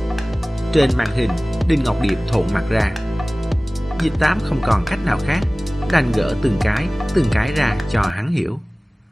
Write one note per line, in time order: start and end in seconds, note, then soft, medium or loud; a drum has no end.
0.00 3.50 A1 medium
0.00 3.48 A3 medium
0.00 8.10 E4 medium
0.00 3.48 G4 medium
0.00 3.48 B4 medium
0.00 3.48 C5 medium
0.00 3.48 E5 medium
0.10 low woodblock soft
0.18 finger snap loud
0.33 kick medium
0.43 closed hi-hat medium
0.43 cabasa medium
0.43 low woodblock soft
0.58 closed hi-hat soft
0.82 low woodblock medium
0.89 kick loud
0.89 closed hi-hat medium
0.89 cabasa medium
1.06 finger snap loud
1.29 low woodblock medium
1.38 closed hi-hat medium
1.38 cabasa medium
1.53 closed hi-hat soft
1.61 kick loud
1.77 closed hi-hat soft
1.85 closed hi-hat medium
1.85 cabasa medium
2.01 low woodblock soft
2.09 finger snap loud
2.33 closed hi-hat medium
2.33 cabasa medium
2.33 low woodblock soft
2.49 closed hi-hat soft
2.80 kick loud
2.80 closed hi-hat medium
2.80 cabasa medium
2.80 low woodblock medium
2.96 finger snap loud
3.19 low woodblock medium
3.28 closed hi-hat medium
3.28 cabasa medium
3.43 closed hi-hat soft
3.52 8.10 G1 medium
3.52 8.10 G3 medium
3.52 8.10 D4 medium
3.52 8.10 A4 medium
3.52 8.10 B4 medium
3.52 8.10 D5 medium
3.52 kick loud
3.67 closed hi-hat soft
3.75 closed hi-hat medium
3.75 cabasa medium
3.91 low woodblock soft
4.00 finger snap loud
4.15 kick medium
4.24 closed hi-hat medium
4.24 cabasa medium
4.24 low woodblock soft
4.40 closed hi-hat soft
4.63 low woodblock medium
4.71 kick loud
4.71 closed hi-hat medium
4.71 cabasa medium
4.87 finger snap loud
5.11 low woodblock medium
5.19 closed hi-hat medium
5.19 cabasa medium
5.35 closed hi-hat soft
5.42 kick loud
5.59 closed hi-hat soft
5.67 closed hi-hat medium
5.67 cabasa medium
5.82 low woodblock soft
5.90 finger snap loud
6.14 closed hi-hat medium
6.14 cabasa medium
6.14 low woodblock soft
6.29 closed hi-hat soft
6.61 kick loud
6.61 closed hi-hat medium
6.61 cabasa medium
6.61 low woodblock medium
6.77 finger snap loud
7.00 low woodblock medium
7.09 closed hi-hat medium
7.09 cabasa medium
7.24 closed hi-hat soft
7.32 kick loud
7.48 closed hi-hat soft
7.56 closed hi-hat medium
7.56 cabasa medium
7.71 low woodblock soft
7.80 finger snap loud
7.95 kick medium
8.04 closed hi-hat medium
8.04 cabasa medium
8.04 low woodblock soft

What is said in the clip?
Trên màn hình, Đinh Ngọc Điệp thộn mặt ra. Dịch tám không còn cách nào khác, đành gỡ từng cái, từng cái ra cho hắn hiểu.